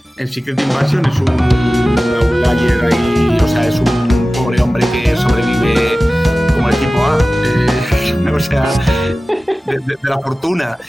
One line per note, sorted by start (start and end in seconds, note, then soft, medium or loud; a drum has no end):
0.58 snare medium
0.69 snare medium
0.81 high tom medium
0.92 high tom medium
1.04 mid tom medium
1.16 mid tom medium
1.27 1.40 D#4 medium
1.27 floor tom loud
1.38 1.88 F#4 medium
1.38 floor tom medium
1.50 1.81 B1 medium
1.50 2.07 D#3 medium
1.50 2.07 B3 medium
1.50 2.07 F#4 medium
1.50 kick loud
1.50 crash medium
1.50 muted conga soft
1.50 low conga medium
1.74 closed hi-hat medium
1.85 1.97 C#2 medium
1.85 1.96 G#4 medium
1.85 high conga medium
1.97 2.11 F#4 medium
1.97 2.33 A#4 loud
1.97 2.12 B4 medium
1.97 2.12 D#5 loud
1.97 snare loud
1.97 closed hi-hat medium
2.10 muted picked electric bass stroke soft
2.20 2.41 D#2 medium
2.20 kick medium
2.20 closed hi-hat medium
2.20 low conga medium
2.32 2.83 B4 loud
2.44 2.65 E2 medium
2.44 3.01 E3 medium
2.44 3.01 B3 medium
2.44 3.01 G#4 medium
2.44 kick medium
2.44 closed hi-hat medium
2.44 muted conga soft
2.57 snare soft
2.68 2.79 F#2 medium
2.68 kick medium
2.68 closed hi-hat medium
2.68 muted conga soft
2.68 high conga medium
2.80 3.00 E2 medium
2.80 2.95 A#4 medium
2.91 3.05 G#4 medium
2.91 3.30 G#4 medium
2.91 3.06 B4 medium
2.91 3.06 E5 medium
2.91 snare loud
2.91 closed hi-hat loud
2.91 muted conga soft
3.03 closed hi-hat soft
3.03 high conga medium
3.03 low conga medium
3.16 3.26 D#2 medium
3.16 closed hi-hat medium
3.16 muted conga soft
3.16 high conga medium
3.28 3.38 A1 medium
3.28 3.40 E4 medium
3.39 3.69 G#1 loud
3.39 3.95 D#3 medium
3.39 3.95 B3 medium
3.39 3.85 D#4 medium
3.39 3.95 G#4 medium
3.39 kick loud
3.39 closed hi-hat medium
3.39 muted conga soft
3.39 low conga medium
3.51 snare soft
3.63 closed hi-hat medium
3.63 muted conga soft
3.74 3.95 A#1 medium
3.74 high conga medium
3.86 4.00 G#4 medium
3.86 4.00 B4 medium
3.86 4.01 D#5 medium
3.86 snare loud
3.86 closed hi-hat medium
3.86 muted conga soft
4.09 4.20 A#1 medium
4.09 4.86 F#3 medium
4.09 4.86 C#4 medium
4.09 4.86 A#4 medium
4.09 kick loud
4.09 closed hi-hat medium
4.09 muted conga soft
4.09 low conga medium
4.22 4.42 B1 medium
4.34 closed hi-hat loud
4.57 4.68 C#2 medium
4.57 kick medium
4.57 closed hi-hat medium
4.57 muted conga soft
4.57 high conga medium
4.70 4.90 B1 medium
4.81 4.95 C#4 medium
4.81 4.96 F#4 medium
4.81 4.96 A#4 loud
4.81 snare loud
4.81 closed hi-hat loud
4.93 high conga soft
4.93 low conga medium
5.05 5.15 A#1 loud
5.05 5.19 D#4 medium
5.05 kick medium
5.05 closed hi-hat medium
5.05 muted conga soft
5.05 high conga medium
5.17 5.28 C2 medium
5.17 5.65 F#4 medium
5.28 5.59 B1 loud
5.28 5.85 F#3 medium
5.28 5.85 D#4 medium
5.28 5.86 B4 medium
5.28 kick loud
5.28 closed hi-hat medium
5.28 low conga medium
5.41 snare soft
5.53 closed hi-hat medium
5.53 muted conga soft
5.63 5.85 C#2 medium
5.63 5.74 G#4 medium
5.63 high conga medium
5.75 5.90 F#4 medium
5.75 6.11 A#4 loud
5.75 5.91 B4 medium
5.75 5.91 D#5 medium
5.75 snare loud
5.75 closed hi-hat medium
5.75 muted conga soft
6.00 6.10 D#2 medium
6.00 kick medium
6.00 closed hi-hat medium
6.00 low conga medium
6.10 6.22 E2 medium
6.10 6.62 B4 loud
6.25 6.45 E2 medium
6.25 6.81 G#3 medium
6.25 6.81 E4 medium
6.25 6.81 B4 medium
6.25 kick medium
6.25 closed hi-hat loud
6.36 closed hi-hat soft
6.48 6.59 D#2 medium
6.48 kick loud
6.48 closed hi-hat medium
6.48 muted conga soft
6.48 high conga medium
6.60 6.80 C#2 medium
6.60 6.72 F#4 medium
6.71 7.10 G#4 loud
6.71 6.86 G#4 medium
6.71 6.86 B4 medium
6.71 6.86 E5 medium
6.71 snare loud
6.71 closed hi-hat medium
6.71 muted conga soft
6.84 high conga soft
6.84 low conga medium
6.96 7.06 B1 loud
6.96 open hi-hat soft
6.96 muted conga soft
6.96 high conga medium
7.09 7.19 A1 medium
7.09 7.22 A#4 loud
7.18 7.50 G#1 loud
7.18 7.75 G#3 medium
7.18 7.76 D#4 medium
7.18 7.76 B4 medium
7.18 7.68 B4 loud
7.18 kick loud
7.18 closed hi-hat medium
7.18 muted conga soft
7.18 low conga medium
7.32 snare soft
7.43 closed hi-hat medium
7.43 muted conga soft
7.55 7.76 B1 medium
7.55 high conga medium
7.67 7.81 G#4 medium
7.67 7.82 B4 medium
7.67 7.82 D#5 loud
7.67 snare loud
7.67 closed hi-hat medium
7.91 8.02 C#2 loud
7.91 8.68 G#3 medium
7.91 8.68 F4 medium
7.91 8.68 C#5 loud
7.91 kick loud
7.91 closed hi-hat medium
7.91 muted conga soft
7.91 low conga medium
8.04 8.14 D#2 medium
8.15 8.25 F2 medium
8.15 muted conga soft
8.27 8.37 D#2 medium
8.39 muted conga soft
8.39 high conga medium
8.50 8.61 C#2 medium
8.62 8.77 F4 medium
8.62 8.77 G#4 medium
8.62 8.77 C#5 medium
8.62 muted conga soft
8.74 8.85 B1 medium
8.74 low conga medium
8.87 9.09 F#1 loud
8.87 9.10 A#3 medium
8.87 9.01 F#4 medium
8.87 9.10 F#4 medium
8.87 9.02 A#4 loud
8.87 9.10 A#4 medium
8.87 9.10 C#5 medium
8.87 9.02 C#5 medium
8.87 kick loud
8.87 crash medium
8.87 high conga medium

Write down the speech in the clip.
en Secret Invasion es un outlier ahí, o sea, es un pobre hombre que sobrevive como el equipo A, eh, o sea, de, de- de la fortuna.